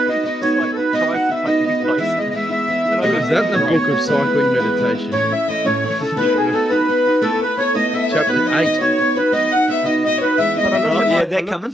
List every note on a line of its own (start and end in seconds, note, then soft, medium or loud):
0.07 0.24 D#4 soft
0.07 0.25 F#4 soft
0.07 0.24 B4 soft
0.07 0.24 D#5 medium
0.23 0.40 B3 medium
0.23 0.41 D#4 medium
0.23 0.42 F#4 medium
0.23 0.40 B4 medium
0.23 0.40 D#5 medium
0.41 0.59 B3 medium
0.41 0.60 D#4 medium
0.41 0.61 F#4 medium
0.41 0.60 B4 medium
0.41 0.71 C#5 medium
0.61 0.77 B3 soft
0.61 0.77 D#4 medium
0.61 0.77 F#4 medium
0.61 0.75 B4 medium
0.73 0.77 A4 medium
0.73 0.93 B4 soft
0.77 0.93 D#4 soft
0.77 0.93 F#4 soft
0.77 0.94 B4 medium
0.93 1.12 B3 medium
0.93 1.13 D#4 medium
0.93 1.12 F#4 medium
0.93 1.11 B4 medium
0.93 1.13 D#5 loud
1.12 1.29 D#4 soft
1.12 1.29 F#4 soft
1.12 1.29 B4 soft
1.12 1.30 F#5 medium
1.29 1.45 B3 medium
1.29 1.46 D#4 medium
1.29 1.46 F#4 soft
1.29 1.45 B4 medium
1.29 1.45 E5 medium
1.46 1.63 B3 soft
1.46 1.64 D#4 medium
1.46 1.65 F#4 medium
1.46 1.65 B4 medium
1.46 1.64 D#5 medium
1.64 1.81 B3 medium
1.64 1.82 D#4 soft
1.64 1.81 F#4 medium
1.64 1.79 B4 medium
1.64 1.82 D#5 medium
1.80 1.98 D#4 soft
1.80 1.98 F#4 soft
1.80 1.97 B4 soft
1.80 1.98 B4 medium
1.98 2.17 E3 medium
1.98 2.17 G#3 medium
1.98 2.17 B3 medium
1.98 2.16 E4 medium
1.98 2.19 E5 loud
2.17 2.33 G#3 soft
2.17 2.34 B3 soft
2.17 2.34 E4 soft
2.17 2.28 D#5 medium
2.30 2.50 E3 soft
2.30 2.34 D#5 medium
2.34 2.50 G#3 medium
2.34 2.49 B3 medium
2.34 2.48 E4 medium
2.34 2.50 E5 medium
2.49 2.67 E3 medium
2.49 2.68 G#3 medium
2.49 2.69 B3 medium
2.49 2.69 E4 medium
2.49 2.99 E5 loud
2.68 2.85 E3 medium
2.68 2.86 G#3 medium
2.68 2.85 B3 medium
2.68 2.84 E4 medium
2.85 3.03 G#3 soft
2.85 3.02 B3 soft
2.85 3.02 E4 medium
3.02 3.21 B2 medium
3.02 3.22 E3 medium
3.02 3.21 A3 medium
3.02 3.22 B3 medium
3.02 3.19 F#4 medium
3.02 3.22 D#5 loud
3.20 3.38 A3 soft
3.20 3.37 B3 soft
3.20 3.38 F#4 soft
3.20 3.37 E5 medium
3.36 3.54 E3 medium
3.36 3.53 A3 medium
3.36 3.53 B3 medium
3.36 3.52 F#4 medium
3.36 3.54 D#5 medium
3.53 3.74 B2 soft
3.53 3.72 D#3 medium
3.53 3.73 A3 medium
3.53 3.72 B3 medium
3.53 3.73 F#4 medium
3.53 3.72 C#5 medium
3.73 3.90 D#3 medium
3.73 3.91 A3 medium
3.73 3.90 B3 medium
3.73 3.90 F#4 medium
3.73 4.05 C#5 medium
3.91 4.08 A3 soft
3.91 4.08 B3 soft
3.91 4.07 F#4 soft
4.07 4.27 E3 medium
4.07 4.27 G#3 medium
4.07 4.27 B3 medium
4.07 4.25 E4 medium
4.07 4.92 B4 medium
4.26 4.42 G#3 soft
4.26 4.43 B3 soft
4.26 4.43 E4 soft
4.42 4.59 E3 medium
4.42 4.60 G#3 medium
4.42 4.59 B3 medium
4.42 4.58 E4 medium
4.60 4.77 E3 soft
4.60 4.78 G#3 medium
4.60 4.79 B3 medium
4.60 4.79 E4 medium
4.78 4.95 E3 medium
4.78 4.96 G#3 medium
4.78 4.96 B3 medium
4.78 4.94 E4 medium
4.95 5.13 G#3 soft
4.95 5.13 B3 soft
4.95 5.12 E4 soft
5.12 5.31 A2 medium
5.12 5.32 E3 medium
5.12 5.32 A3 medium
5.12 5.32 C#4 medium
5.12 5.30 E4 medium
5.12 5.34 C#5 medium
5.12 5.33 C#5 medium
5.31 5.47 A3 soft
5.31 5.48 C#4 soft
5.31 5.48 E4 soft
5.31 5.47 E5 medium
5.31 5.51 E5 medium
5.47 5.64 E3 medium
5.47 5.65 A3 medium
5.47 5.64 C#4 medium
5.47 5.63 E4 medium
5.47 5.66 D#5 medium
5.47 5.67 D#5 medium
5.65 5.85 A2 soft
5.65 5.82 E3 medium
5.65 5.84 A3 medium
5.65 5.84 C#4 medium
5.65 5.84 E4 medium
5.65 6.00 C#5 medium
5.65 5.84 C#5 medium
5.83 6.00 E3 medium
5.83 6.01 A3 medium
5.83 6.01 C#4 medium
5.83 6.00 E4 medium
5.83 6.02 C#5 medium
6.01 6.17 A3 soft
6.01 6.18 C#4 soft
6.01 6.17 E4 soft
6.01 6.18 A4 medium
6.01 6.16 A4 medium
6.17 6.36 B3 medium
6.17 6.37 D#4 medium
6.17 6.36 F#4 medium
6.17 6.37 B4 medium
6.17 6.35 B4 medium
6.34 6.54 F#4 soft
6.34 6.54 G#4 medium
6.34 6.40 A4 soft
6.34 6.53 B4 soft
6.38 6.52 D#4 soft
6.38 6.54 G#4 medium
6.52 6.70 B3 medium
6.52 6.70 D#4 medium
6.52 6.69 F#4 medium
6.52 6.71 A4 medium
6.52 6.74 A4 medium
6.52 6.69 B4 medium
6.70 6.87 B3 soft
6.70 6.88 D#4 medium
6.70 6.89 F#4 medium
6.70 7.24 B4 loud
6.70 6.89 B4 medium
6.70 7.25 B4 medium
6.88 7.05 B3 medium
6.88 7.06 D#4 medium
6.88 7.06 F#4 medium
6.88 7.04 B4 medium
7.06 7.22 D#4 soft
7.06 7.23 F#4 soft
7.06 7.22 B4 medium
7.22 7.41 A3 medium
7.22 7.42 B3 medium
7.22 7.42 E4 medium
7.22 7.40 A4 loud
7.22 7.42 A4 medium
7.22 7.45 A4 medium
7.22 7.41 B4 medium
7.42 7.57 E4 soft
7.42 7.59 A4 soft
7.42 7.59 B4 medium
7.42 7.58 B4 medium
7.57 7.75 B3 soft
7.57 7.74 E4 soft
7.57 7.74 A4 medium
7.57 7.73 B4 medium
7.57 7.76 C#5 medium
7.57 7.74 C#5 medium
7.74 7.95 A3 medium
7.74 7.92 B3 medium
7.74 7.93 E4 medium
7.74 7.93 A4 medium
7.74 7.94 B4 medium
7.74 7.93 D#5 loud
7.74 7.97 D#5 medium
7.93 8.11 B3 medium
7.93 8.11 E4 soft
7.93 8.11 A4 medium
7.93 8.10 B4 medium
7.93 8.11 E5 medium
7.93 8.29 E5 medium
8.11 8.28 E4 soft
8.11 8.28 A4 soft
8.11 8.28 B4 soft
8.11 8.29 C#5 medium
8.27 8.47 B3 medium
8.27 8.47 D#4 medium
8.27 8.47 F#4 medium
8.27 8.48 B4 medium
8.27 8.46 B4 medium
8.27 8.45 B4 medium
8.47 8.63 D#4 soft
8.47 8.63 F#4 soft
8.47 8.64 B4 soft
8.47 8.64 D#5 medium
8.47 8.63 D#5 medium
8.63 8.80 B3 medium
8.63 8.81 D#4 medium
8.63 8.80 F#4 medium
8.63 8.79 B4 medium
8.63 8.79 D#5 medium
8.63 8.81 D#5 medium
8.80 8.98 B3 soft
8.80 8.99 D#4 soft
8.80 8.99 F#4 medium
8.80 9.00 B4 medium
8.80 9.18 C#5 medium
8.99 9.16 B3 medium
8.99 9.17 D#4 medium
8.99 9.15 F#4 medium
8.99 9.14 B4 medium
9.15 9.32 D#4 soft
9.15 9.32 F#4 soft
9.15 9.32 B4 soft
9.15 9.34 B4 medium
9.15 9.32 B4 medium
9.32 9.52 B3 medium
9.32 9.52 D#4 medium
9.32 9.53 F#4 medium
9.32 9.51 B4 medium
9.32 9.53 D#5 medium
9.32 9.53 D#5 loud
9.52 9.68 D#4 soft
9.52 9.69 F#4 soft
9.52 9.69 B4 soft
9.52 9.69 F#5 medium
9.52 9.69 F#5 loud
9.68 9.85 B3 medium
9.68 9.85 D#4 soft
9.68 9.84 F#4 medium
9.68 9.83 B4 medium
9.68 9.84 E5 medium
9.68 9.85 E5 medium
9.84 10.03 B3 soft
9.84 10.04 D#4 soft
9.84 10.05 F#4 medium
9.84 10.04 B4 medium
9.84 10.03 D#5 medium
9.84 9.95 D#5 medium
10.04 10.21 B3 medium
10.04 10.22 D#4 medium
10.04 10.22 F#4 medium
10.04 10.20 B4 medium
10.04 10.22 D#5 loud
10.04 10.20 D#5 medium
10.18 10.38 B4 soft
10.18 10.38 B4 medium
10.18 10.39 B4 medium
10.18 10.23 C#5 medium
10.23 10.38 D#4 soft
10.23 10.39 F#4 soft
10.38 10.58 E3 medium
10.38 10.58 G#3 medium
10.38 10.57 B3 medium
10.38 10.55 E4 medium
10.38 10.58 E5 loud
10.38 10.56 E5 medium
10.57 10.73 G#3 soft
10.57 10.74 B3 soft
10.57 10.74 E4 medium
10.57 10.75 D#5 loud
10.57 10.76 D#5 medium
10.73 10.90 E3 medium
10.73 10.91 G#3 medium
10.73 10.90 B3 medium
10.73 10.89 E4 medium
10.73 10.88 E5 medium
10.73 10.89 E5 medium
10.90 11.08 E3 medium
10.90 11.09 G#3 medium
10.90 11.10 B3 medium
10.90 11.10 E4 medium
10.90 11.21 E5 loud
10.90 11.21 E5 medium
11.09 11.21 E3 medium
11.09 11.21 G#3 medium
11.09 11.21 B3 medium
11.09 11.21 E4 medium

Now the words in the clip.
just like tries to take these places, and I got is that in the of race- book of cycling meditation, yeah, no. Chapter eight? But I looked Oh, at my, yeah, I that looked at coming.